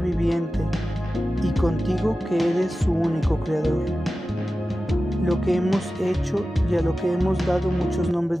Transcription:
Already playing: A#3 C4 D#4 F4 C5 D#5 G#5
0.12 G#1, closed hi-hat, high conga
0.32 closed hi-hat
0.54 G#1, closed hi-hat, high conga
0.73 snare, closed hi-hat, high conga
0.96 closed hi-hat, high conga
1.14 A#3 C4 D#4 F4, closed hi-hat
1.37 C2, closed hi-hat, high conga
1.55 G#1 A#3 C4 D#4 G#4, kick, closed hi-hat, high conga
1.79 closed hi-hat, high conga
1.98 closed hi-hat
2.21 closed hi-hat, high conga
2.40 snare, closed hi-hat, high conga
2.62 closed hi-hat, high conga
2.81 G#2, kick, closed hi-hat
3.04 closed hi-hat, high conga
3.23 G#1, kick, closed hi-hat, high conga
3.46 closed hi-hat, high conga
3.63 C2 A#3 C4 D#4 F4, closed hi-hat
3.87 D#2, closed hi-hat, high conga
4.06 snare, closed hi-hat, high conga
4.29 G#2, closed hi-hat, high conga
4.48 closed hi-hat
4.70 closed hi-hat, high conga
4.88 C#2 G#3 A#3 D#4 F4 C#5 A#5, kick, closed hi-hat, high conga
5.12 closed hi-hat, high conga
5.31 closed hi-hat
5.54 closed hi-hat, high conga
5.73 snare, closed hi-hat, high conga
5.95 closed hi-hat, high conga
6.14 C#3, kick, closed hi-hat
6.37 closed hi-hat, high conga
6.56 G#2, kick, closed hi-hat, high conga
6.79 C#2, closed hi-hat, high conga
6.98 closed hi-hat
7.20 C#2, closed hi-hat, high conga
7.39 snare, closed hi-hat, high conga
7.62 closed hi-hat, high conga
7.80 G#3 A#3 D#4 F4, closed hi-hat
8.04 F2, closed hi-hat, high conga

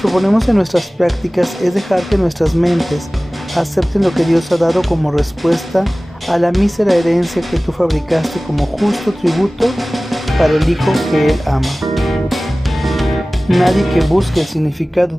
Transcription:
0.07 snare, closed hi-hat
0.41 kick, snare, closed hi-hat
0.76 closed hi-hat
1.09 kick, snare, closed hi-hat
1.43 snare, closed hi-hat
1.76 snare, closed hi-hat
1.96 snare
2.11 kick, closed hi-hat
2.46 kick, closed hi-hat
2.65 snare
2.79 snare, closed hi-hat
3.14 kick, closed hi-hat
3.32 snare
3.48 closed hi-hat
3.82 kick, closed hi-hat
4.01 snare
4.16 snare, closed hi-hat
4.35 snare
4.50 closed hi-hat
4.68 snare
4.84 kick, closed hi-hat
5.18 kick, closed hi-hat
5.37 snare
5.52 snare, closed hi-hat
5.86 kick, snare, closed hi-hat
6.21 closed hi-hat
6.55 kick, snare, closed hi-hat
6.89 snare, closed hi-hat
7.23 snare, closed hi-hat
7.41 snare
7.56 kick, closed hi-hat
7.90 kick, closed hi-hat
8.09 snare
8.24 snare, closed hi-hat
8.58 kick, closed hi-hat
8.77 snare
8.92 snare
9.26 snare
9.60 snare
9.78 snare
9.94 snare
10.12 snare
10.27 C2 E3 A#3 D#4 G4, kick, crash, tambourine
10.61 muted clean electric guitar stroke, muted fingered electric bass stroke, kick, closed hi-hat, tambourine
10.79 C3 E3 A#3 D#4 A4, snare
10.94 E3 G3 A#3 D#4, snare, closed hi-hat, tambourine
11.13 E3 A#3 D#4 G4
11.28 muted fingered electric bass stroke, muted clean electric guitar stroke, kick, snare, closed hi-hat, tambourine
11.47 C2, muted clean electric guitar stroke
11.63 muted clean electric guitar stroke, closed hi-hat, tambourine
11.81 E3 G3 A#3 D#4, muted fingered electric bass stroke, muted clean electric guitar stroke
11.97 G1 E3 A#3 D#4 G4, kick, snare, closed hi-hat, tambourine
12.17 muted clean electric guitar stroke
12.31 E3 A#3 D#4 G4, snare, closed hi-hat, tambourine
12.49 C2, muted clean electric guitar stroke
12.65 D2 E3 A#3 D#4 A4, kick, snare, open hi-hat
12.83 C#2 E3 G3 A#3 D#4, muted clean electric guitar stroke, snare
12.98 C2 E3 A#3 D#4 G4, kick, closed hi-hat, tambourine
13.33 muted clean electric guitar stroke, muted fingered electric bass stroke, kick, closed hi-hat, tambourine
13.51 C3 E3 A#3 D#4 A4, snare
13.66 C2 E3 G3 A#3 D#4, muted clean electric guitar stroke, snare, closed hi-hat, tambourine
13.85 E3 A#3 D#4 G4
14.00 muted clean electric guitar stroke, kick, closed hi-hat, tambourine
14.18 A#1, muted clean electric guitar stroke, snare
14.33 muted clean electric guitar stroke, closed hi-hat, tambourine

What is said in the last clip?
proponemos en nuestras prácticas es dejar que nuestras mentes acepten lo que Dios ha dado como respuesta a la mísera herencia que tú fabricaste como justo tributo para el Hijo que Él ama. Nadie que busque el significado